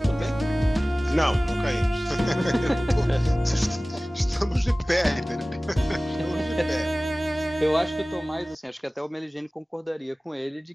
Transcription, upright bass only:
X:1
M:4/4
L:1/8
Q:"Swing 16ths" 1/4=84
K:Ebdor
V:1 name="Upright bass" clef=bass
=A,,,2 ^C,,2 ^G,,,2 =B,,,2 | B,,,2 F,,2 C,,2 E,,2 | E,,8 |]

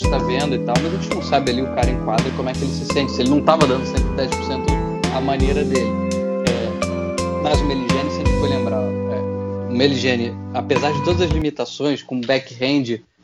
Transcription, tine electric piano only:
X:1
M:4/4
L:1/8
Q:"Swing 16ths" 1/4=84
K:Am
V:1 name="Tine electric piano"
[^G,DEB]8 | [G,CEA]6- [G,CEA] [G,CFG]- | [G,CFG]6- [G,CFG] [G,B,D_B=B]- | [G,B,D_B=B]6- [G,B,D_B=B] z |]
V:2 name="Tine electric piano" clef=bass
E,3 z4 z | E,3 z4 z | z6 z G,,- | G,,2 z6 |]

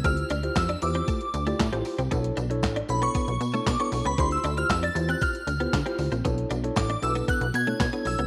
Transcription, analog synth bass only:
X:1
M:4/4
L:1/16
Q:1/4=116
K:Dlyd
V:1 name="Analog synth bass" clef=bass
D,,2 D,,2 =F,,2 E,,2 z2 D,,2 A,, A,,, z =C,, | B,,,2 B,,,2 A,,,2 B,,,2 z B,,, B,,2 B,, z B,,, C,, | D,,2 D,,2 =F,,2 E,,2 z2 D,,2 D, z D,, ^A,,, | B,,,2 B,,,2 A,,,2 B,,,2 z B,,, B,,2 B,, z B,,, C,, |]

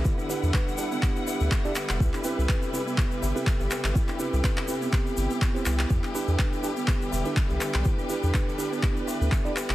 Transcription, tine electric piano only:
X:1
M:4/4
L:1/16
Q:"Swing 16ths" 1/4=123
K:Em
V:1 name="Tine electric piano"
z2 [DEGB]4 [DEGB]6- [DEGB] [DEGd] z2 | z2 [CEGB]4 [CEGB] z4 [CEGB] z4 | z2 [CEGB]4 [CEGB]6- [CEGB] [CEGc] z2 | z2 [DEGB]4 [DEGB] z4 [DEGB] z4 |
z2 [DEGB]4 [DEGB]6- [DEGB] [DEGd] z2 |]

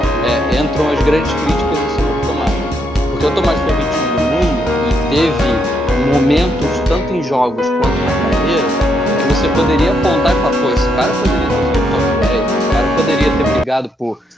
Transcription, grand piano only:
X:1
M:4/4
L:1/16
Q:1/4=123
K:F#
V:1 name="Grand piano"
[Dd]2 [Cc]6 [A,A]4 [G,G]2 [G,G]2- | [G,G]8- [G,G]2 z2 [Cc]2 d2 | [Dd]2 [Dd]4 [A,A]6 [Cc]4 | [B,B]12 z2 [B,B]2 |
A2 [Cc]2 [Dd]4 [Cc]3 [Cc]3 [A,A]2 | B2 [Cc]2 [B,B]8 z2 [B,B]2 | [A,A]2 [Cc]2 [Dd]4 [Cc]3 [Cc]3 [Dd]2 |]
V:2 name="Grand piano"
[G,CE]6 z8 z2 | [G,CE]2 z6 [G,CE]2 z4 [F,A,D]2- | [F,A,D]4 z12 | z6 [G,B,D]8- [G,B,D]2 |
[F,G,A,]8 [F,G,A,]2 z6 | [D,B,C]2 z12 z2 | z6 [F,G,A,]2 z8 |]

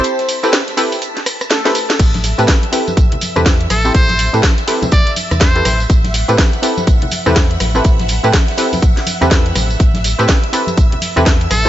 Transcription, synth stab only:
X:1
M:4/4
L:1/16
Q:"Swing 16ths" 1/4=123
K:Ador
V:1 name="Synth stab"
[CEGAc]3 [CEGAB] z2 [CEGAB] z6 [CEGAB] z2 | z3 [CEGAB] z2 [CEGAB] z4 [CEGAB] z3 [CEGAc]- | [CEGAc]3 [CEGAB] z2 [CEGAB] z6 [CEGAB] z2 | z3 [CEGAB] z2 [CEGAB] z4 [CEGAB] z3 [CEGAB]- |
[CEGAB]3 [CEGAB] z2 [CEGAB] z4 [CEGAB] [CEGAB] z3 | z3 [CEGAB] z2 [CEGAB] z4 [CEGAB] z3 C |]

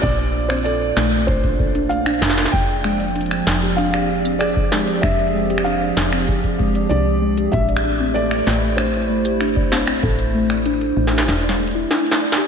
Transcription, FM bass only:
X:1
M:4/4
L:1/8
Q:1/4=96
K:F
V:1 name="FM bass" clef=bass
B,,,3 B,,,4 F,,, | F,,,3 F,,,4- F,,, | F,,,3 F,,,3 C,,2 | A,,,3 A,,,4- A,,, |
A,,,3 A,,, E,,,2 z2 |]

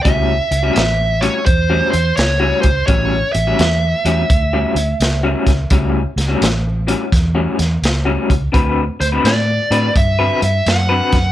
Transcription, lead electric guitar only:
X:1
M:4/4
L:1/8
Q:"Swing" 1/4=85
K:Amix
V:1 name="Lead electric guitar"
e2 e c =c c ^c =c | c e6- e- | e z6 z | z =c d2 e e f2 |]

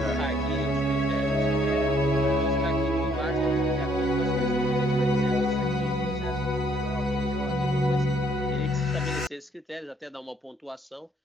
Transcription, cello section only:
X:1
M:5/4
L:1/8
Q:1/4=97
K:Bmix
V:1 name="Cello section"
B,2 C2 D2 E4 | D2 C2 B,2 G,2 F,2 | G,4 F,4 z2 |]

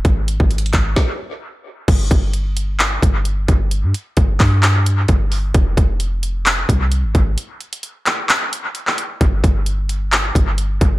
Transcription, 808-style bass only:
X:1
M:4/4
L:1/16
Q:1/4=131
K:Fdor
V:1 name="808-style bass" clef=bass
A,,,3 A,,,3 A,,,2 z8 | G,,,2 G,,,8 G,,,4 G,,,2- | G,,, G,, z2 G,,,2 G,,6 G,,,4 | F,,,2 F,,,8 C,,3 A,,, A,,,2 |
z16 | G,,,2 G,,,8 G,,,4 G,,,2 |]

